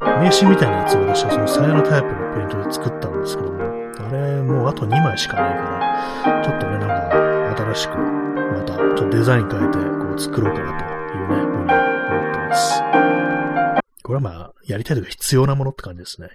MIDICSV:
0, 0, Header, 1, 2, 480
1, 0, Start_track
1, 0, Tempo, 840336
1, 34, Time_signature, 4, 2, 24, 8
1, 996, Tempo, 917431
1, 2436, Tempo, 877193
1, 3876, Tempo, 831025
1, 7732, End_track
2, 0, Start_track
2, 0, Title_t, "Upright piano"
2, 0, Program_c, 0, 0
2, 0, Control_c, 0, 64, 127
2, 29, Note_on_c, 0, 80, 73
2, 34, Note_on_c, 0, 44, 57
2, 37, Note_on_c, 0, 68, 62
2, 38, Note_on_c, 0, 72, 58
2, 39, Note_on_c, 0, 75, 58
2, 41, Control_c, 0, 64, 0
2, 139, Control_c, 0, 64, 127
2, 143, Note_off_c, 0, 68, 0
2, 143, Note_off_c, 0, 72, 0
2, 143, Note_off_c, 0, 75, 0
2, 144, Note_on_c, 0, 79, 70
2, 150, Note_off_c, 0, 80, 0
2, 157, Note_on_c, 0, 67, 54
2, 260, Note_on_c, 0, 82, 74
2, 261, Note_off_c, 0, 67, 0
2, 266, Note_off_c, 0, 79, 0
2, 268, Note_on_c, 0, 51, 41
2, 274, Note_on_c, 0, 70, 57
2, 378, Note_on_c, 0, 80, 61
2, 380, Note_off_c, 0, 70, 0
2, 384, Note_off_c, 0, 82, 0
2, 389, Note_on_c, 0, 68, 55
2, 491, Note_off_c, 0, 80, 0
2, 493, Note_on_c, 0, 79, 63
2, 498, Note_off_c, 0, 68, 0
2, 506, Note_on_c, 0, 67, 49
2, 510, Note_on_c, 0, 55, 36
2, 614, Note_on_c, 0, 77, 58
2, 617, Note_off_c, 0, 67, 0
2, 623, Note_off_c, 0, 79, 0
2, 628, Note_on_c, 0, 65, 41
2, 735, Note_on_c, 0, 75, 54
2, 740, Note_off_c, 0, 65, 0
2, 745, Note_off_c, 0, 77, 0
2, 745, Note_on_c, 0, 60, 40
2, 746, Note_on_c, 0, 63, 42
2, 855, Note_off_c, 0, 75, 0
2, 858, Note_on_c, 0, 74, 56
2, 861, Note_off_c, 0, 63, 0
2, 872, Note_on_c, 0, 62, 46
2, 972, Note_off_c, 0, 44, 0
2, 974, Note_off_c, 0, 51, 0
2, 980, Note_off_c, 0, 74, 0
2, 984, Note_off_c, 0, 55, 0
2, 986, Note_on_c, 0, 75, 55
2, 987, Note_off_c, 0, 60, 0
2, 987, Note_off_c, 0, 62, 0
2, 996, Note_on_c, 0, 39, 49
2, 996, Note_on_c, 0, 70, 40
2, 997, Note_on_c, 0, 63, 36
2, 999, Note_on_c, 0, 67, 38
2, 1003, Control_c, 0, 64, 0
2, 1095, Control_c, 0, 64, 127
2, 1229, Note_on_c, 0, 46, 40
2, 1469, Note_on_c, 0, 51, 39
2, 1694, Note_off_c, 0, 75, 0
2, 1699, Note_off_c, 0, 70, 0
2, 1700, Note_off_c, 0, 63, 0
2, 1701, Note_off_c, 0, 67, 0
2, 1718, Note_on_c, 0, 55, 35
2, 1942, Note_off_c, 0, 46, 0
2, 1943, Note_off_c, 0, 39, 0
2, 1946, Note_off_c, 0, 51, 0
2, 1955, Note_off_c, 0, 55, 0
2, 1963, Note_on_c, 0, 46, 51
2, 1970, Control_c, 0, 64, 0
2, 2053, Control_c, 0, 64, 127
2, 2430, Note_on_c, 0, 51, 35
2, 2431, Note_on_c, 0, 56, 29
2, 2433, Note_on_c, 0, 58, 37
2, 2668, Note_on_c, 0, 79, 72
2, 2821, Note_off_c, 0, 51, 0
2, 2822, Note_off_c, 0, 56, 0
2, 2823, Note_off_c, 0, 58, 0
2, 2900, Note_off_c, 0, 79, 0
2, 2910, Note_on_c, 0, 77, 72
2, 2918, Note_on_c, 0, 41, 50
2, 2924, Note_on_c, 0, 68, 55
2, 3155, Note_on_c, 0, 80, 79
2, 3167, Note_off_c, 0, 77, 0
2, 3391, Note_on_c, 0, 79, 69
2, 3397, Note_on_c, 0, 51, 39
2, 3397, Note_on_c, 0, 56, 34
2, 3401, Note_on_c, 0, 58, 41
2, 3405, Note_on_c, 0, 75, 56
2, 3406, Note_off_c, 0, 80, 0
2, 3729, Note_off_c, 0, 79, 0
2, 3744, Note_on_c, 0, 77, 70
2, 3777, Note_off_c, 0, 51, 0
2, 3777, Note_off_c, 0, 56, 0
2, 3779, Note_off_c, 0, 58, 0
2, 3851, Note_off_c, 0, 41, 0
2, 3853, Note_off_c, 0, 46, 0
2, 3854, Note_off_c, 0, 68, 0
2, 3854, Note_off_c, 0, 75, 0
2, 3860, Note_off_c, 0, 77, 0
2, 3864, Note_on_c, 0, 75, 78
2, 3871, Note_on_c, 0, 39, 52
2, 3877, Note_on_c, 0, 67, 59
2, 3879, Note_on_c, 0, 70, 60
2, 3881, Control_c, 0, 64, 0
2, 3996, Control_c, 0, 64, 127
2, 4363, Note_on_c, 0, 51, 36
2, 4363, Note_on_c, 0, 55, 33
2, 4365, Note_on_c, 0, 50, 38
2, 4591, Note_on_c, 0, 72, 60
2, 4621, Note_off_c, 0, 75, 0
2, 4741, Note_off_c, 0, 51, 0
2, 4741, Note_off_c, 0, 55, 0
2, 4743, Note_off_c, 0, 50, 0
2, 4815, Note_off_c, 0, 67, 0
2, 4816, Note_off_c, 0, 70, 0
2, 4830, Note_on_c, 0, 70, 63
2, 4837, Note_off_c, 0, 72, 0
2, 4841, Note_on_c, 0, 34, 49
2, 4846, Note_on_c, 0, 67, 45
2, 4848, Note_on_c, 0, 62, 43
2, 5301, Note_off_c, 0, 62, 0
2, 5304, Note_on_c, 0, 51, 45
2, 5310, Note_on_c, 0, 62, 49
2, 5311, Note_on_c, 0, 55, 39
2, 5523, Note_off_c, 0, 70, 0
2, 5693, Note_off_c, 0, 51, 0
2, 5697, Note_off_c, 0, 55, 0
2, 5697, Note_off_c, 0, 62, 0
2, 5767, Note_off_c, 0, 39, 0
2, 5771, Note_off_c, 0, 34, 0
2, 5774, Note_off_c, 0, 67, 0
2, 5794, Note_on_c, 0, 39, 62
2, 5799, Control_c, 0, 64, 0
2, 5911, Control_c, 0, 64, 127
2, 6278, Note_on_c, 0, 51, 43
2, 6279, Note_on_c, 0, 53, 36
2, 6279, Note_on_c, 0, 58, 38
2, 6281, Note_on_c, 0, 60, 39
2, 6282, Note_on_c, 0, 62, 49
2, 6510, Note_on_c, 0, 79, 96
2, 6519, Note_on_c, 0, 72, 62
2, 6520, Note_on_c, 0, 70, 63
2, 6658, Note_off_c, 0, 51, 0
2, 6658, Note_off_c, 0, 53, 0
2, 6659, Note_off_c, 0, 58, 0
2, 6660, Note_off_c, 0, 60, 0
2, 6660, Note_off_c, 0, 62, 0
2, 6744, Note_off_c, 0, 39, 0
2, 6753, Note_on_c, 0, 39, 57
2, 6983, Note_on_c, 0, 77, 83
2, 6999, Note_off_c, 0, 79, 0
2, 7096, Note_off_c, 0, 77, 0
2, 7097, Note_on_c, 0, 80, 77
2, 7223, Note_off_c, 0, 72, 0
2, 7225, Note_off_c, 0, 70, 0
2, 7225, Note_off_c, 0, 80, 0
2, 7227, Note_on_c, 0, 51, 41
2, 7227, Note_on_c, 0, 79, 91
2, 7228, Note_on_c, 0, 53, 44
2, 7231, Note_on_c, 0, 58, 41
2, 7232, Note_on_c, 0, 60, 41
2, 7232, Note_on_c, 0, 62, 51
2, 7232, Note_on_c, 0, 72, 56
2, 7233, Note_on_c, 0, 70, 59
2, 7592, Note_on_c, 0, 77, 74
2, 7601, Note_off_c, 0, 79, 0
2, 7616, Note_off_c, 0, 51, 0
2, 7617, Note_off_c, 0, 53, 0
2, 7618, Note_off_c, 0, 58, 0
2, 7619, Note_off_c, 0, 60, 0
2, 7619, Note_off_c, 0, 62, 0
2, 7690, Note_off_c, 0, 39, 0
2, 7693, Note_off_c, 0, 70, 0
2, 7693, Note_off_c, 0, 72, 0
2, 7705, Note_off_c, 0, 77, 0
2, 7708, Note_on_c, 0, 79, 77
2, 7713, Note_on_c, 0, 72, 58
2, 7713, Note_on_c, 0, 75, 59
2, 7720, Control_c, 0, 64, 0
2, 7732, Note_off_c, 0, 72, 0
2, 7732, Note_off_c, 0, 75, 0
2, 7732, Note_off_c, 0, 79, 0
2, 7732, End_track
0, 0, End_of_file